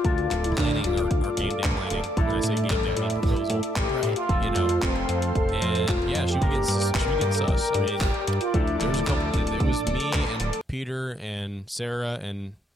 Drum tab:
HH |xxxxxxxxxxxxxxxx|xxxxxxxxxxxxxxxx|xxxxxxxxxxxxxxxx|xxxxxxxxxxxxxxxx|
CP |--x-x-------x---|----x-------x---|--x-x-------x---|----x-------x---|
BD |o---o---o---o---|o---o---o---o---|o---o---o---o---|o---o---o---o---|

HH |xxxxxxxxxxxxxxxx|
CP |--x-x-------x---|
BD |o---o-o-o---o---|